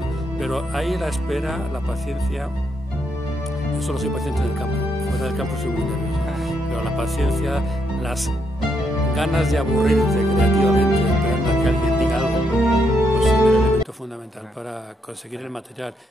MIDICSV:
0, 0, Header, 1, 9, 480
1, 0, Start_track
1, 0, Tempo, 722022
1, 24, Time_signature, 4, 2, 24, 8
1, 1944, Tempo, 710900
1, 9306, End_track
2, 0, Start_track
2, 0, Title_t, "Violin section"
2, 0, Program_c, 0, 48
2, 6, Note_on_c, 0, 82, 41
2, 59, Note_off_c, 0, 82, 0
2, 254, Note_on_c, 0, 82, 37
2, 308, Note_off_c, 0, 82, 0
2, 500, Note_on_c, 0, 82, 36
2, 553, Note_off_c, 0, 82, 0
2, 739, Note_on_c, 0, 82, 33
2, 792, Note_off_c, 0, 82, 0
2, 985, Note_on_c, 0, 82, 38
2, 1038, Note_off_c, 0, 82, 0
2, 1221, Note_on_c, 0, 82, 39
2, 1275, Note_off_c, 0, 82, 0
2, 1452, Note_on_c, 0, 82, 37
2, 1506, Note_off_c, 0, 82, 0
2, 1695, Note_on_c, 0, 82, 35
2, 1748, Note_off_c, 0, 82, 0
2, 1928, Note_on_c, 0, 77, 43
2, 1982, Note_off_c, 0, 77, 0
2, 2169, Note_on_c, 0, 77, 39
2, 2223, Note_off_c, 0, 77, 0
2, 2417, Note_on_c, 0, 77, 43
2, 2471, Note_off_c, 0, 77, 0
2, 2663, Note_on_c, 0, 77, 36
2, 2717, Note_off_c, 0, 77, 0
2, 2902, Note_on_c, 0, 77, 43
2, 2956, Note_off_c, 0, 77, 0
2, 3150, Note_on_c, 0, 77, 42
2, 3204, Note_off_c, 0, 77, 0
2, 3385, Note_on_c, 0, 77, 42
2, 3439, Note_off_c, 0, 77, 0
2, 3630, Note_on_c, 0, 77, 44
2, 3684, Note_off_c, 0, 77, 0
2, 3866, Note_on_c, 0, 82, 49
2, 3920, Note_off_c, 0, 82, 0
2, 4099, Note_on_c, 0, 82, 47
2, 4153, Note_off_c, 0, 82, 0
2, 4342, Note_on_c, 0, 82, 47
2, 4396, Note_off_c, 0, 82, 0
2, 4573, Note_on_c, 0, 82, 44
2, 4627, Note_off_c, 0, 82, 0
2, 4805, Note_on_c, 0, 82, 55
2, 4859, Note_off_c, 0, 82, 0
2, 5060, Note_on_c, 0, 82, 51
2, 5114, Note_off_c, 0, 82, 0
2, 5299, Note_on_c, 0, 82, 54
2, 5353, Note_off_c, 0, 82, 0
2, 5542, Note_on_c, 0, 82, 55
2, 5596, Note_off_c, 0, 82, 0
2, 5787, Note_on_c, 0, 77, 72
2, 5900, Note_off_c, 0, 77, 0
2, 5903, Note_on_c, 0, 76, 48
2, 5952, Note_off_c, 0, 76, 0
2, 6028, Note_on_c, 0, 74, 51
2, 6076, Note_off_c, 0, 74, 0
2, 6153, Note_on_c, 0, 76, 49
2, 6200, Note_off_c, 0, 76, 0
2, 6265, Note_on_c, 0, 77, 72
2, 6377, Note_off_c, 0, 77, 0
2, 6393, Note_on_c, 0, 76, 54
2, 6440, Note_off_c, 0, 76, 0
2, 6505, Note_on_c, 0, 74, 49
2, 6552, Note_off_c, 0, 74, 0
2, 6624, Note_on_c, 0, 77, 64
2, 6735, Note_off_c, 0, 77, 0
2, 6979, Note_on_c, 0, 77, 77
2, 7092, Note_off_c, 0, 77, 0
2, 7219, Note_on_c, 0, 74, 64
2, 7268, Note_off_c, 0, 74, 0
2, 7333, Note_on_c, 0, 77, 76
2, 7447, Note_on_c, 0, 76, 63
2, 7448, Note_off_c, 0, 77, 0
2, 7498, Note_off_c, 0, 76, 0
2, 7573, Note_on_c, 0, 74, 62
2, 7622, Note_off_c, 0, 74, 0
2, 7696, Note_on_c, 0, 76, 78
2, 7809, Note_off_c, 0, 76, 0
2, 7823, Note_on_c, 0, 72, 51
2, 7870, Note_off_c, 0, 72, 0
2, 7942, Note_on_c, 0, 70, 54
2, 7990, Note_off_c, 0, 70, 0
2, 8065, Note_on_c, 0, 72, 58
2, 8112, Note_off_c, 0, 72, 0
2, 8180, Note_on_c, 0, 76, 87
2, 8292, Note_off_c, 0, 76, 0
2, 8305, Note_on_c, 0, 72, 59
2, 8352, Note_off_c, 0, 72, 0
2, 8428, Note_on_c, 0, 70, 53
2, 8475, Note_off_c, 0, 70, 0
2, 8549, Note_on_c, 0, 76, 69
2, 8658, Note_off_c, 0, 76, 0
2, 8914, Note_on_c, 0, 76, 82
2, 9021, Note_off_c, 0, 76, 0
2, 9161, Note_on_c, 0, 70, 67
2, 9205, Note_off_c, 0, 70, 0
2, 9285, Note_on_c, 0, 76, 69
2, 9306, Note_off_c, 0, 76, 0
2, 9306, End_track
3, 0, Start_track
3, 0, Title_t, "Violin section"
3, 0, Program_c, 1, 48
3, 16, Note_on_c, 1, 76, 51
3, 1674, Note_off_c, 1, 76, 0
3, 1929, Note_on_c, 1, 74, 57
3, 2631, Note_off_c, 1, 74, 0
3, 2649, Note_on_c, 1, 81, 55
3, 2892, Note_on_c, 1, 79, 60
3, 2897, Note_off_c, 1, 81, 0
3, 3619, Note_off_c, 1, 79, 0
3, 3622, Note_on_c, 1, 77, 54
3, 3858, Note_off_c, 1, 77, 0
3, 3866, Note_on_c, 1, 76, 63
3, 5546, Note_off_c, 1, 76, 0
3, 5779, Note_on_c, 1, 74, 74
3, 6474, Note_off_c, 1, 74, 0
3, 6501, Note_on_c, 1, 81, 82
3, 6736, Note_off_c, 1, 81, 0
3, 6740, Note_on_c, 1, 79, 88
3, 7459, Note_off_c, 1, 79, 0
3, 7460, Note_on_c, 1, 77, 75
3, 7700, Note_off_c, 1, 77, 0
3, 7701, Note_on_c, 1, 76, 89
3, 8421, Note_off_c, 1, 76, 0
3, 8429, Note_on_c, 1, 82, 84
3, 8666, Note_off_c, 1, 82, 0
3, 8666, Note_on_c, 1, 81, 94
3, 9306, Note_off_c, 1, 81, 0
3, 9306, End_track
4, 0, Start_track
4, 0, Title_t, "Viola section"
4, 0, Program_c, 2, 48
4, 23, Note_on_c, 2, 64, 54
4, 1677, Note_off_c, 2, 64, 0
4, 1938, Note_on_c, 2, 62, 59
4, 2635, Note_off_c, 2, 62, 0
4, 2666, Note_on_c, 2, 69, 62
4, 2905, Note_off_c, 2, 69, 0
4, 2908, Note_on_c, 2, 67, 69
4, 3613, Note_off_c, 2, 67, 0
4, 3635, Note_on_c, 2, 65, 65
4, 3866, Note_on_c, 2, 64, 68
4, 3870, Note_off_c, 2, 65, 0
4, 5519, Note_off_c, 2, 64, 0
4, 5796, Note_on_c, 2, 62, 81
4, 6482, Note_off_c, 2, 62, 0
4, 6506, Note_on_c, 2, 69, 88
4, 6742, Note_on_c, 2, 67, 104
4, 6744, Note_off_c, 2, 69, 0
4, 7460, Note_off_c, 2, 67, 0
4, 7464, Note_on_c, 2, 65, 86
4, 7698, Note_on_c, 2, 64, 96
4, 7702, Note_off_c, 2, 65, 0
4, 8405, Note_off_c, 2, 64, 0
4, 8420, Note_on_c, 2, 70, 104
4, 8662, Note_off_c, 2, 70, 0
4, 8668, Note_on_c, 2, 69, 114
4, 9306, Note_off_c, 2, 69, 0
4, 9306, End_track
5, 0, Start_track
5, 0, Title_t, "French horn section"
5, 0, Program_c, 3, 60
5, 28, Note_on_c, 3, 58, 40
5, 28, Note_on_c, 3, 67, 41
5, 197, Note_off_c, 3, 58, 0
5, 197, Note_off_c, 3, 67, 0
5, 976, Note_on_c, 3, 58, 41
5, 979, Note_on_c, 3, 67, 42
5, 1150, Note_off_c, 3, 58, 0
5, 1152, Note_off_c, 3, 67, 0
5, 1926, Note_on_c, 3, 57, 44
5, 1928, Note_on_c, 3, 65, 42
5, 2104, Note_off_c, 3, 57, 0
5, 2105, Note_off_c, 3, 65, 0
5, 2907, Note_on_c, 3, 57, 47
5, 2907, Note_on_c, 3, 65, 43
5, 3076, Note_off_c, 3, 57, 0
5, 3076, Note_off_c, 3, 65, 0
5, 3843, Note_on_c, 3, 58, 51
5, 3851, Note_on_c, 3, 67, 55
5, 4022, Note_off_c, 3, 58, 0
5, 4026, Note_off_c, 3, 67, 0
5, 4809, Note_on_c, 3, 58, 54
5, 4811, Note_on_c, 3, 67, 56
5, 4984, Note_off_c, 3, 58, 0
5, 4985, Note_off_c, 3, 67, 0
5, 5784, Note_on_c, 3, 57, 78
5, 5785, Note_on_c, 3, 65, 77
5, 7671, Note_off_c, 3, 57, 0
5, 7671, Note_off_c, 3, 65, 0
5, 7687, Note_on_c, 3, 46, 89
5, 7692, Note_on_c, 3, 67, 90
5, 9306, Note_off_c, 3, 46, 0
5, 9306, Note_off_c, 3, 67, 0
5, 9306, End_track
6, 0, Start_track
6, 0, Title_t, "Cello section"
6, 0, Program_c, 4, 48
6, 18, Note_on_c, 4, 52, 48
6, 1701, Note_off_c, 4, 52, 0
6, 1940, Note_on_c, 4, 50, 51
6, 2636, Note_off_c, 4, 50, 0
6, 2664, Note_on_c, 4, 57, 53
6, 2904, Note_off_c, 4, 57, 0
6, 2905, Note_on_c, 4, 55, 59
6, 3611, Note_off_c, 4, 55, 0
6, 3624, Note_on_c, 4, 53, 57
6, 3862, Note_on_c, 4, 52, 58
6, 3864, Note_off_c, 4, 53, 0
6, 5517, Note_off_c, 4, 52, 0
6, 5790, Note_on_c, 4, 50, 71
6, 6479, Note_off_c, 4, 50, 0
6, 6502, Note_on_c, 4, 57, 76
6, 6742, Note_off_c, 4, 57, 0
6, 6742, Note_on_c, 4, 55, 80
6, 7456, Note_on_c, 4, 53, 81
6, 7460, Note_off_c, 4, 55, 0
6, 7694, Note_on_c, 4, 52, 77
6, 7698, Note_off_c, 4, 53, 0
6, 8403, Note_off_c, 4, 52, 0
6, 8419, Note_on_c, 4, 58, 86
6, 8661, Note_off_c, 4, 58, 0
6, 8663, Note_on_c, 4, 57, 89
6, 9306, Note_off_c, 4, 57, 0
6, 9306, End_track
7, 0, Start_track
7, 0, Title_t, "Harp"
7, 0, Program_c, 5, 46
7, 19, Note_on_c, 5, 48, 50
7, 245, Note_off_c, 5, 48, 0
7, 253, Note_on_c, 5, 48, 38
7, 493, Note_off_c, 5, 48, 0
7, 501, Note_on_c, 5, 48, 35
7, 736, Note_off_c, 5, 48, 0
7, 744, Note_on_c, 5, 48, 40
7, 974, Note_off_c, 5, 48, 0
7, 982, Note_on_c, 5, 48, 48
7, 1217, Note_off_c, 5, 48, 0
7, 1225, Note_on_c, 5, 48, 35
7, 1453, Note_off_c, 5, 48, 0
7, 1461, Note_on_c, 5, 48, 40
7, 1701, Note_off_c, 5, 48, 0
7, 1709, Note_on_c, 5, 48, 39
7, 1939, Note_on_c, 5, 50, 53
7, 1964, Note_off_c, 5, 48, 0
7, 2183, Note_off_c, 5, 50, 0
7, 2191, Note_on_c, 5, 50, 40
7, 2420, Note_off_c, 5, 50, 0
7, 2429, Note_on_c, 5, 50, 37
7, 2658, Note_off_c, 5, 50, 0
7, 2666, Note_on_c, 5, 50, 40
7, 2897, Note_off_c, 5, 50, 0
7, 2906, Note_on_c, 5, 50, 56
7, 3139, Note_off_c, 5, 50, 0
7, 3147, Note_on_c, 5, 50, 43
7, 3383, Note_off_c, 5, 50, 0
7, 3391, Note_on_c, 5, 50, 43
7, 3616, Note_off_c, 5, 50, 0
7, 3625, Note_on_c, 5, 50, 46
7, 3862, Note_on_c, 5, 48, 64
7, 3884, Note_off_c, 5, 50, 0
7, 4090, Note_off_c, 5, 48, 0
7, 4098, Note_on_c, 5, 48, 49
7, 4334, Note_off_c, 5, 48, 0
7, 4342, Note_on_c, 5, 48, 43
7, 4573, Note_off_c, 5, 48, 0
7, 4581, Note_on_c, 5, 48, 48
7, 4811, Note_off_c, 5, 48, 0
7, 4819, Note_on_c, 5, 48, 68
7, 5042, Note_off_c, 5, 48, 0
7, 5050, Note_on_c, 5, 48, 55
7, 5285, Note_off_c, 5, 48, 0
7, 5293, Note_on_c, 5, 48, 53
7, 5531, Note_off_c, 5, 48, 0
7, 5540, Note_on_c, 5, 48, 54
7, 5781, Note_on_c, 5, 50, 75
7, 5805, Note_off_c, 5, 48, 0
7, 6015, Note_off_c, 5, 50, 0
7, 6023, Note_on_c, 5, 50, 53
7, 6255, Note_off_c, 5, 50, 0
7, 6263, Note_on_c, 5, 50, 55
7, 6491, Note_off_c, 5, 50, 0
7, 6499, Note_on_c, 5, 50, 58
7, 6724, Note_off_c, 5, 50, 0
7, 6732, Note_on_c, 5, 50, 81
7, 6966, Note_off_c, 5, 50, 0
7, 6974, Note_on_c, 5, 50, 62
7, 7205, Note_off_c, 5, 50, 0
7, 7213, Note_on_c, 5, 50, 62
7, 7443, Note_off_c, 5, 50, 0
7, 7451, Note_on_c, 5, 50, 60
7, 7696, Note_on_c, 5, 48, 83
7, 7715, Note_off_c, 5, 50, 0
7, 7919, Note_off_c, 5, 48, 0
7, 7927, Note_on_c, 5, 48, 63
7, 8161, Note_off_c, 5, 48, 0
7, 8169, Note_on_c, 5, 48, 57
7, 8412, Note_off_c, 5, 48, 0
7, 8420, Note_on_c, 5, 48, 64
7, 8647, Note_off_c, 5, 48, 0
7, 8655, Note_on_c, 5, 48, 89
7, 8890, Note_off_c, 5, 48, 0
7, 8898, Note_on_c, 5, 48, 65
7, 9134, Note_off_c, 5, 48, 0
7, 9143, Note_on_c, 5, 48, 61
7, 9306, Note_off_c, 5, 48, 0
7, 9306, End_track
8, 0, Start_track
8, 0, Title_t, "Double bass section"
8, 0, Program_c, 6, 48
8, 17, Note_on_c, 6, 36, 45
8, 70, Note_off_c, 6, 36, 0
8, 255, Note_on_c, 6, 36, 42
8, 308, Note_off_c, 6, 36, 0
8, 500, Note_on_c, 6, 36, 42
8, 554, Note_off_c, 6, 36, 0
8, 741, Note_on_c, 6, 36, 41
8, 794, Note_off_c, 6, 36, 0
8, 981, Note_on_c, 6, 36, 45
8, 1034, Note_off_c, 6, 36, 0
8, 1216, Note_on_c, 6, 36, 44
8, 1269, Note_off_c, 6, 36, 0
8, 1461, Note_on_c, 6, 36, 43
8, 1515, Note_off_c, 6, 36, 0
8, 1703, Note_on_c, 6, 36, 41
8, 1756, Note_off_c, 6, 36, 0
8, 1941, Note_on_c, 6, 38, 50
8, 1995, Note_off_c, 6, 38, 0
8, 2177, Note_on_c, 6, 38, 43
8, 2232, Note_off_c, 6, 38, 0
8, 2421, Note_on_c, 6, 38, 45
8, 2475, Note_off_c, 6, 38, 0
8, 2663, Note_on_c, 6, 38, 45
8, 2717, Note_off_c, 6, 38, 0
8, 2908, Note_on_c, 6, 38, 50
8, 2962, Note_off_c, 6, 38, 0
8, 3148, Note_on_c, 6, 38, 48
8, 3202, Note_off_c, 6, 38, 0
8, 3389, Note_on_c, 6, 38, 48
8, 3443, Note_off_c, 6, 38, 0
8, 3626, Note_on_c, 6, 38, 49
8, 3680, Note_off_c, 6, 38, 0
8, 3866, Note_on_c, 6, 36, 54
8, 3920, Note_off_c, 6, 36, 0
8, 4111, Note_on_c, 6, 36, 52
8, 4165, Note_off_c, 6, 36, 0
8, 4343, Note_on_c, 6, 36, 55
8, 4397, Note_off_c, 6, 36, 0
8, 4582, Note_on_c, 6, 36, 54
8, 4636, Note_off_c, 6, 36, 0
8, 4826, Note_on_c, 6, 36, 55
8, 4880, Note_off_c, 6, 36, 0
8, 5063, Note_on_c, 6, 36, 57
8, 5117, Note_off_c, 6, 36, 0
8, 5302, Note_on_c, 6, 36, 56
8, 5356, Note_off_c, 6, 36, 0
8, 5542, Note_on_c, 6, 36, 60
8, 5596, Note_off_c, 6, 36, 0
8, 5787, Note_on_c, 6, 38, 77
8, 5836, Note_off_c, 6, 38, 0
8, 5913, Note_on_c, 6, 38, 51
8, 5960, Note_off_c, 6, 38, 0
8, 6031, Note_on_c, 6, 38, 56
8, 6079, Note_off_c, 6, 38, 0
8, 6146, Note_on_c, 6, 38, 53
8, 6194, Note_off_c, 6, 38, 0
8, 6265, Note_on_c, 6, 38, 79
8, 6313, Note_off_c, 6, 38, 0
8, 6389, Note_on_c, 6, 38, 56
8, 6436, Note_off_c, 6, 38, 0
8, 6504, Note_on_c, 6, 38, 57
8, 6552, Note_off_c, 6, 38, 0
8, 6622, Note_on_c, 6, 38, 76
8, 6670, Note_off_c, 6, 38, 0
8, 6980, Note_on_c, 6, 38, 81
8, 7029, Note_off_c, 6, 38, 0
8, 7216, Note_on_c, 6, 38, 58
8, 7265, Note_off_c, 6, 38, 0
8, 7335, Note_on_c, 6, 38, 80
8, 7384, Note_off_c, 6, 38, 0
8, 7456, Note_on_c, 6, 38, 62
8, 7505, Note_off_c, 6, 38, 0
8, 7580, Note_on_c, 6, 38, 58
8, 7628, Note_off_c, 6, 38, 0
8, 7692, Note_on_c, 6, 36, 85
8, 7741, Note_off_c, 6, 36, 0
8, 7819, Note_on_c, 6, 36, 57
8, 7867, Note_off_c, 6, 36, 0
8, 7939, Note_on_c, 6, 36, 61
8, 7987, Note_off_c, 6, 36, 0
8, 8061, Note_on_c, 6, 36, 58
8, 8108, Note_off_c, 6, 36, 0
8, 8177, Note_on_c, 6, 36, 80
8, 8225, Note_off_c, 6, 36, 0
8, 8301, Note_on_c, 6, 36, 60
8, 8349, Note_off_c, 6, 36, 0
8, 8422, Note_on_c, 6, 36, 62
8, 8470, Note_off_c, 6, 36, 0
8, 8543, Note_on_c, 6, 36, 85
8, 8591, Note_off_c, 6, 36, 0
8, 8904, Note_on_c, 6, 36, 90
8, 8952, Note_off_c, 6, 36, 0
8, 9143, Note_on_c, 6, 36, 61
8, 9191, Note_off_c, 6, 36, 0
8, 9264, Note_on_c, 6, 36, 81
8, 9306, Note_off_c, 6, 36, 0
8, 9306, End_track
9, 0, Start_track
9, 0, Title_t, "Sub bass"
9, 0, Program_c, 7, 38
9, 18, Note_on_c, 7, 36, 66
9, 1942, Note_on_c, 7, 38, 69
9, 1952, Note_off_c, 7, 36, 0
9, 3851, Note_on_c, 7, 36, 74
9, 3861, Note_off_c, 7, 38, 0
9, 5792, Note_on_c, 7, 38, 72
9, 5802, Note_off_c, 7, 36, 0
9, 7709, Note_on_c, 7, 36, 80
9, 7719, Note_off_c, 7, 38, 0
9, 9306, Note_off_c, 7, 36, 0
9, 9306, End_track
0, 0, End_of_file